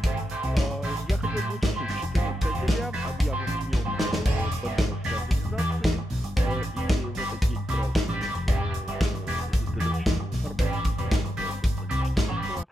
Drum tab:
CC |----------------|----------------|x---------------|----------------|
HH |xxxx-xoxxxxx--ox|x-xx-xoxx-xx----|-xxx--oxxxxx--ox|xxxx--oxxxxx-xox|
SD |----o-------o-o-|----o-------o-oo|----o-------o---|----o-------o-o-|
BD |o---o---o---o---|o-o-o---o---o---|o---o---o---o---|o---o---o---o---|

CC |----------------|----------------|
HH |x-xx-xoxxxxx--ox|xxxx-xoxxxxx--ox|
SD |----o-------o-o-|----o-------o---|
BD |o---o---o---o---|o-o-o---o---o---|